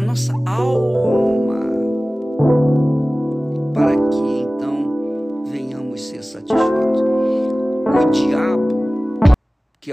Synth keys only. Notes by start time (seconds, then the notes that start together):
Already playing: B2 A3 D4 E4 F#4 C#5
0.58 F#4 B4
0.74 A4 D5
0.95 B4 E5
1.04 A3 C4
1.10 E4 G4
1.15 B4
2.39 D3 A3
2.43 C4 E4
2.47 F#4 B4
3.76 A3 D4
3.81 E4 G4
3.86 B4
6.50 A3 C4
6.55 E4 F#4
6.60 C5
7.86 A3 C#4
7.91 D4 F#4
7.96 D#4 B4
9.22 A3 D4
9.27 E4 F#4